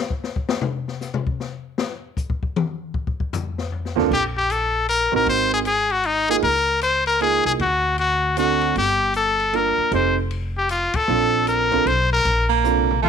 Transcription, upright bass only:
3.97 D2
4.11 A#1
5.13 A1
5.26 G#1
6.43 C#2
7.45 C2
7.59 D2
8.75 G1
9.78 muted upright bass stroke
9.91 F1
10.94 muted upright bass stroke
11.08 A#1
11.86 B1
12.25 A#1

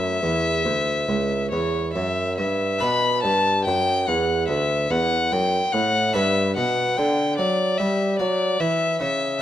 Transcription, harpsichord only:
Already playing: F#2 A3 C#4 E4
0.23 E2
0.65 D2
1.08 C#2
1.53 E2
1.96 F#2
2.38 G2
2.79 B2 D4 B4
3.25 G2
3.68 F#2
4.08 E2
4.48 D2
4.90 E2
5.32 F#2
5.73 A2
6.12 G2 D4 B4
6.56 B2
6.98 D3
7.38 F#3
7.80 G3
8.19 F#3
8.60 E3
9.00 C#3

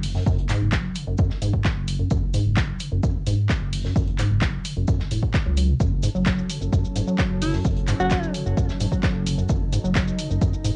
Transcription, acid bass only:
0.03 C#3
0.15 F#2
0.26 F#2
0.38 F#1
0.50 G#2
0.73 F#3
0.96 C#3
1.07 F#2
1.19 F#2
1.30 F#1
1.42 G#2
1.65 F#3
1.88 C#3
1.99 F#2
2.11 F#2
2.23 F#1
2.34 G#2
2.57 F#3
2.80 C#3
2.92 F#2
3.03 F#2
3.15 F#1
3.27 G#2
3.50 F#3
3.73 C#3
3.84 F#2
3.96 F#2
4.07 F#1
4.19 G#2
4.42 F#3
4.65 C#3
4.77 F#2
4.88 F#2
5.00 F#1
5.11 A2
5.34 F#3
5.46 F#3
5.57 F#3
5.69 B2
5.80 F#2
5.92 F#1
6.03 G#2
6.15 F#3
6.26 F#3
6.50 C#3
6.61 F#2
6.73 F#2
6.84 F#1
6.96 G#2
7.07 F#3
7.19 F#3
7.42 C#3
7.54 F#2
7.65 F#2
7.77 F#1
7.88 G#2
8.00 F#3
8.11 F#3
8.34 C#3
8.46 F#2
8.57 F#2
8.69 F#1
8.80 G#2
8.92 F#3
9.03 F#3
9.26 C#3
9.38 F#2
9.49 F#2
9.61 F#1
9.73 G#2
9.84 F#3
9.96 F#3
10.19 C#3
10.30 F#2
10.42 F#2
10.53 F#1
10.65 G#2

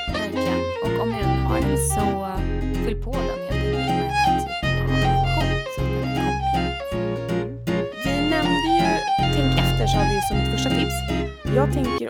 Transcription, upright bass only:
0.08 F2
0.84 A#1
1.21 C2
1.59 C#2
1.97 E2
2.35 F1
3.50 C2
4.63 F1
5.77 C2
6.92 A#1
8.04 F1
9.19 F1
10.32 C2
11.45 C#2
11.83 D#2

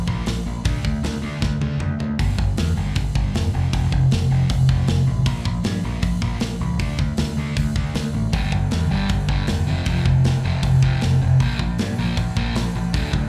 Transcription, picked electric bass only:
0.08 A#1
0.27 A#1
0.47 A#1
0.65 D2
0.85 D2
1.04 D2
1.24 D2
1.42 D2
1.62 D2
1.81 D2
2.00 D2
2.19 G1
2.38 G1
2.58 E2
2.77 G1
2.96 G1
3.16 G1
3.34 E1
3.54 F1
3.73 F1
3.93 F1
4.12 F1
4.31 F1
4.50 F1
4.69 F1
4.88 F1
5.07 A1
5.26 A#1
5.46 A#1
5.66 G2
5.85 A#1
6.03 A#1
6.22 A#1
6.42 A#1
6.61 C#2
6.80 D2
6.99 D2
7.19 D2
7.37 D2
7.57 D2
7.76 D2
7.95 D2
8.14 A1
8.34 G1
8.52 G1
8.72 E2
8.91 G1
9.10 G1
9.29 G1
9.48 E1
9.68 F1
9.86 F1
10.05 F1
10.25 F1
10.45 F1
10.63 F1
10.83 F1
11.02 F1
11.21 F1
11.40 A#1
11.59 A#1
11.80 G2
11.99 A#1
12.17 A#1
12.36 A#1
12.56 A#1
12.75 A#1
12.94 D2
13.13 D2

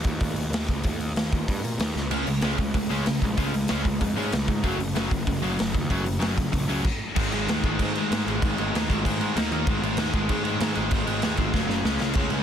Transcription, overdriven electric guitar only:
2.12 C#3 G#3 C#4
2.27 C#3 G#3
2.44 C#3 G#3 C#4
2.59 C#3 G#3
2.75 C#3 G#3
2.89 C#3 G#3 C#4
3.07 C#3 G#3
3.23 C#3 G#3
3.37 C#3 G#3 C#4
3.54 C#3 G#3
3.69 C#3 G#3 C#4
3.86 C#3 G#3
4.01 C#3 G#3
4.16 C#3 G#3 C#4
4.32 C#3 G#3
4.48 C#3 G#3
4.63 F#2 C#3 F#3
4.80 F#2 C#3
4.95 F#2 C#3 F#3
5.11 F#2 C#3
5.28 F#2 C#3
5.42 F#2 C#3 F#3
5.57 F#2 C#3
5.74 F#2 C#3
5.90 F#2 C#3 F#3
6.06 F#2 C#3
6.19 F#2 C#3 F#3
6.37 F#2 C#3
6.52 F#2 C#3
6.68 F#2 C#3 F#3
7.15 G#2 D#3 G#3
7.33 G#2 D#3 G#3
7.49 G#2 D#3 G#3
7.65 G#2 D#3 G#3
7.81 G#2 D#3 G#3
7.97 G#2 D#3 G#3
8.12 G#2 D#3 G#3
8.28 G#2 D#3 G#3
8.44 G#2 D#3 G#3
8.59 G#2 D#3 G#3
8.74 G#2 D#3 G#3
8.89 G#2 D#3 G#3
9.03 G#2 D#3 G#3
9.20 G#2 D#3 G#3
9.35 D#3 A#3 D#4
9.52 D#3 A#3 D#4
9.68 G#2 D#3 G#3
9.83 G#2 D#3 G#3
9.99 G#2 D#3 G#3
10.14 G#2 D#3 G#3
10.29 G#2 D#3 G#3
10.45 G#2 D#3 G#3
10.61 G#2 D#3 G#3
10.75 G#2 D#3 G#3
10.92 G#2 D#3 G#3
11.06 G#2 D#3 G#3
11.23 G#2 D#3 G#3
11.38 G#2 D#3 G#3
11.53 F#2 C#3 F#3
11.68 F#2 C#3 F#3
11.85 C#3 G#3 C#4
12.01 C#3 G#3 C#4
12.17 C#3 G#3 C#4
12.31 C#3 G#3 C#4

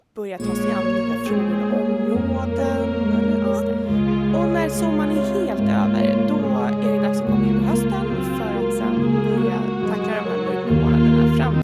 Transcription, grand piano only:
0.39 A#1
0.85 C#5
1.28 G#3
1.72 C#5
2.14 F2
2.58 C#5
3.03 G#3
3.46 C#5
3.88 C#2
4.33 C#5
4.74 G#3
5.16 C#5
5.58 G#2
6.01 C#5
6.43 G#3
6.85 C#5
7.26 C#2
7.69 A#4
8.11 F#3
8.55 A#4
8.96 C#3
9.39 A#4
9.82 F#3
10.25 A#4
10.69 D#2
11.12 A#4
11.56 F3

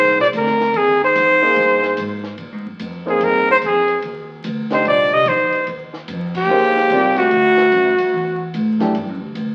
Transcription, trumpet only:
Already playing: C5
0.21 D5
0.37 A#4
0.77 G#4
1.04 C5
3.09 G#4
3.24 A#4
3.51 C5
3.66 G#4
4.73 C5
4.88 D5
5.14 D#5
5.28 C5
6.37 G4
7.18 F#4

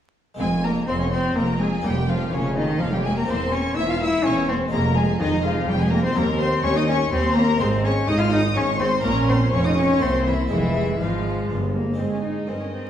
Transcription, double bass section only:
0.39 F1
0.88 F1
1.36 F1
1.85 F1
2.33 F1
2.81 F1
3.29 E1
3.76 E1
4.24 E1
4.72 F1
5.20 F1
5.68 F1
6.16 D#2
6.64 D#2
7.12 D#2
7.60 G#1
8.08 G#1
8.56 G#1
9.04 A#1
9.53 F1
10.02 C2
10.51 F1
11.01 G#1
11.50 G1

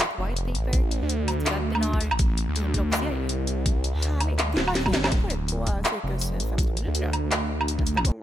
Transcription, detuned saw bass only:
0.18 F1
0.55 A1
1.02 D2
2.12 A1
2.48 D2
3.11 C2
3.95 D2
4.57 D1
4.94 G1
5.12 D1
6.04 F1
6.40 A1
6.87 D2
7.97 A1

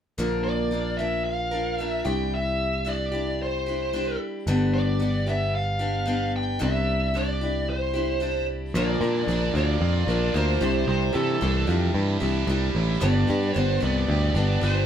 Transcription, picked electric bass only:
0.18 A#1
2.06 C2
4.47 G1
6.62 C2
8.74 A#1
9.01 A#2
9.28 A#1
9.54 D2
9.81 F2
10.07 A#1
10.34 D2
10.61 C2
10.88 C2
11.15 C3
11.42 C2
11.68 F2
11.94 G2
12.22 C2
12.47 C2
12.75 A1
13.02 G1
13.30 G2
13.56 G1
13.83 C2
14.08 D2
14.34 G1
14.62 G1

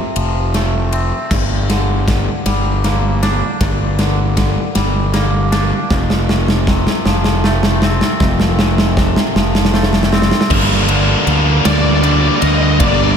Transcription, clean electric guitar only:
Already playing: F2 C3 A3 C4
0.16 F3
0.55 A3
0.93 C4
1.32 G2
1.70 D3
2.08 D3
2.46 G3
2.85 A#3
3.23 D4
3.61 G2
3.99 D3
4.38 D3
4.75 G3
5.13 A#3
5.52 D4
5.91 F2
6.29 C3
6.68 C3
7.06 F3
7.44 A3
7.83 C4
8.21 F2
8.59 C3
8.97 C3
9.36 F3
9.74 A3
10.12 C4

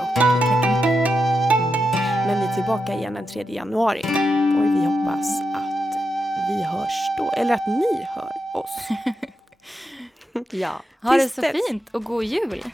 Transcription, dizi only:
Already playing: G5
0.22 B5
0.43 A5
0.63 G5
0.84 E5
1.06 G5
1.51 A5
1.75 A5
1.99 G#5
2.17 G5
4.16 G5

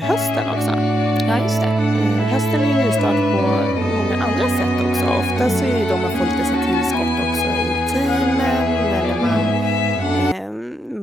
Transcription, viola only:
Already playing: C#4
0.56 D4
1.38 E4
1.79 D4
2.19 E4
2.99 D4
3.39 C#4
3.77 B3
5.37 A3
6.14 C#4
6.94 B3
10.03 D4

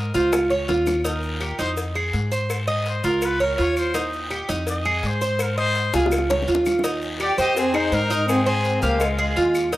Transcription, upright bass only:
0.15 C#2
0.69 D#2
1.59 F2
2.14 G#2
3.04 C#2
3.59 D#2
4.49 F2
5.03 G#2
5.93 C#2
6.48 D#2
7.38 F2
7.92 G#2
8.82 C#2
9.37 D#2

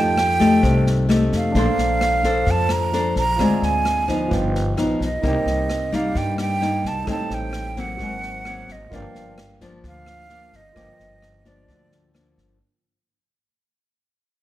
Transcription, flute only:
Already playing: G5
1.36 F5
2.51 A5
2.72 A#5
3.18 A#5
3.64 G#5
5.03 D#5
5.95 F5
6.17 G5
6.40 G5
6.87 A5
7.10 A5
7.34 G5
7.80 F#5
8.72 D#5
8.95 F5
9.87 F5
10.56 D#5
11.48 D5

